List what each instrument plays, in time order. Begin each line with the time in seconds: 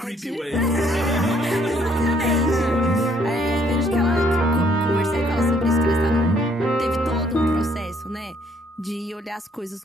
0.52 cello D#2, felt piano A#3, viola D4
0.78 felt piano G4
1.02 felt piano A#3
1.26 cello A#2
1.51 felt piano G4
1.74 cello D#2, viola D#4
1.99 felt piano A#3
2.23 cello D#2, felt piano A#3
2.48 viola C4, felt piano G4
2.72 felt piano A#3
2.96 cello A#2
3.20 viola D4, felt piano G4
3.44 cello D#2
3.68 felt piano A#3
3.86 viola G4
3.92 cello D#2, felt piano A#3, viola F4
4.16 felt piano G4, glockenspiel F6
4.40 felt piano A#3, viola D#4
4.65 cello G2
4.89 felt piano G4
5.13 cello D#2, viola D4
5.37 felt piano A#3, viola C4
5.61 cello D#2, felt piano A#3, viola D#4
5.86 felt piano G4
6.10 felt piano A#3
6.35 cello A#2, viola D4
6.60 viola C4, felt piano G4
6.85 cello D#2
7.09 felt piano A#3, viola A#3
7.34 cello D#2, viola A#3, felt piano D#4, glockenspiel D#6